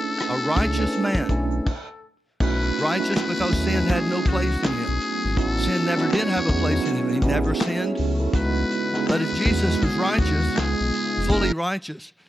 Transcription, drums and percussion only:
0.05 shaker
0.18 finger snap, cross-stick, closed hi-hat, shaker
0.41 cross-stick, shaker
0.56 kick, closed hi-hat, shaker
0.78 shaker
0.93 closed hi-hat, shaker
1.15 kick, cross-stick, shaker
1.29 kick, closed hi-hat, shaker
1.51 shaker
1.67 kick, crash
2.40 kick, crash, shaker
2.62 shaker
2.78 closed hi-hat, shaker
3.00 shaker
3.14 finger snap, snare, clap, closed hi-hat, shaker
3.36 shaker
3.52 kick, closed hi-hat, shaker
3.74 shaker
3.89 kick, closed hi-hat, shaker
4.12 shaker
4.25 kick, closed hi-hat, shaker
4.47 shaker
4.63 finger snap, snare, clap, closed hi-hat, shaker
4.86 shaker
5.01 closed hi-hat
5.22 shaker
5.37 kick, closed hi-hat, shaker
5.58 shaker
5.75 closed hi-hat, shaker
5.97 snare, shaker
6.10 finger snap, snare, clap, closed hi-hat, shaker
6.33 snare, shaker
6.48 kick, closed hi-hat, shaker
6.71 shaker
6.85 closed hi-hat, shaker
7.09 shaker
7.22 kick, closed hi-hat, shaker
7.44 shaker
7.60 finger snap, snare, clap, closed hi-hat, shaker
7.83 shaker
7.97 open hi-hat
8.18 shaker
8.33 kick, closed hi-hat, shaker
8.55 shaker
8.71 closed hi-hat, shaker
8.93 snare, shaker
9.07 finger snap, snare, clap, closed hi-hat, shaker
9.29 shaker
9.45 kick, closed hi-hat, shaker
9.66 shaker
9.82 kick, closed hi-hat, shaker
10.05 shaker
10.18 kick, closed hi-hat, shaker
10.40 shaker
10.56 finger snap, snare, clap, closed hi-hat, shaker
10.79 shaker
10.94 closed hi-hat
11.15 shaker
11.30 kick, closed hi-hat, shaker

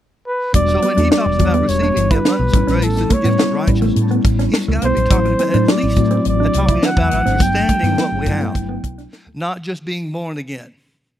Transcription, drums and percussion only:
0.54 kick, closed hi-hat
0.69 closed hi-hat
0.82 closed hi-hat
0.97 closed hi-hat
1.12 snare
1.39 kick, closed hi-hat
1.54 closed hi-hat
1.69 closed hi-hat
1.83 closed hi-hat
1.97 closed hi-hat
2.11 kick, closed hi-hat
2.25 snare
2.53 kick, closed hi-hat
2.68 snare, closed hi-hat
2.82 closed hi-hat
2.97 snare, closed hi-hat
3.10 kick, closed hi-hat
3.25 closed hi-hat
3.39 snare
3.67 kick, closed hi-hat
3.82 closed hi-hat
3.96 closed hi-hat
4.11 closed hi-hat
4.25 kick, closed hi-hat
4.39 snare, closed hi-hat
4.54 snare
4.82 closed hi-hat
4.97 closed hi-hat
5.11 kick, closed hi-hat
5.25 closed hi-hat
5.39 closed hi-hat
5.54 closed hi-hat
5.68 snare
5.82 closed hi-hat
5.96 kick, closed hi-hat
6.11 closed hi-hat
6.25 closed hi-hat
6.54 closed hi-hat
6.68 kick, closed hi-hat
6.83 snare
6.97 kick
7.11 closed hi-hat
7.26 snare, closed hi-hat
7.40 kick, closed hi-hat
7.55 snare
7.69 kick, closed hi-hat
7.84 snare, closed hi-hat
7.98 snare
8.26 kick, closed hi-hat
8.41 closed hi-hat
8.55 kick, closed hi-hat
8.84 kick, closed hi-hat
8.98 snare, closed hi-hat
9.13 snare
9.27 closed hi-hat
9.41 closed hi-hat
9.56 closed hi-hat

